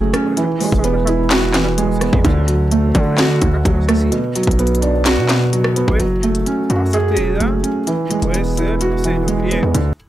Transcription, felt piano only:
Already playing: F#3 A3 C#4 F#4 G#4
0.13 C#4
0.37 E3
0.61 G#3
0.84 B3
1.08 E4
1.31 F#4
1.55 E3
1.78 G#3
2.02 B3
2.25 D3
2.48 F#3
2.72 A3
2.95 D4
3.18 F#4
3.42 D3
3.65 F#3
3.89 A3
4.12 B2
4.36 F#3
4.59 B3
4.82 D4
5.06 F#4
5.29 B2
5.53 F#3
5.76 B3
6.00 F#3
6.23 A3
6.47 C#4
6.70 F#4
6.93 G#4
7.17 F#3
7.40 A3
7.63 C#4
7.87 E3
8.11 G#3
8.34 B3
8.58 E4
8.81 F#4
9.05 E3
9.28 G#3
9.51 B3
9.74 D3

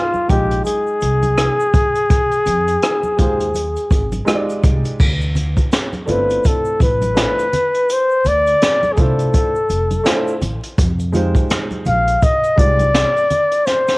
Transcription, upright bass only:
0.30 A#1
1.02 C2
2.46 F2
3.19 D#2
3.90 G#1
4.64 C2
5.00 D2
6.09 G1
6.80 A1
8.26 D2
8.97 C2
9.70 F1
10.41 A1
10.78 F2
11.86 A#1
12.58 C2

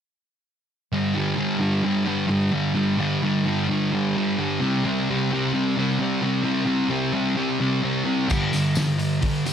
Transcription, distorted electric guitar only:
0.92 G2 D3 G3
1.14 G2 D3 G3
1.36 G2 D3 G3
1.59 G2 D3 G3
1.83 G2 D3 G3
2.05 G2 D3 G3
2.27 G2 D3 G3
2.51 G2 D3 G3
2.74 G2 D3 G3
2.98 G2 D3 G3
3.23 G2 D3 G3
3.45 G2 D3 G3
3.68 G2 D3 G3
3.92 G2 D3 G3
4.15 G2 D3 G3
4.38 G2 D3 G3
4.60 C3 G3 C4
4.84 C3 G3 C4
5.09 C3 G3 C4
5.31 C3 G3 C4
5.53 C3 G3 C4
5.76 C3 G3 C4
5.99 C3 G3 C4
6.21 C3 G3 C4
6.43 C3 G3 C4
6.65 C3 G3 C4
6.88 C3 G3 C4
7.13 C3 G3 C4
7.35 C3 G3 C4
7.60 C3 G3 C4
7.82 C3 G3 C4
8.04 C3 G3 C4
8.28 G2 D3 G3
8.53 G2 D3
8.77 G2 D3
8.99 G2 D3
9.21 G2 D3
9.46 G2 D3

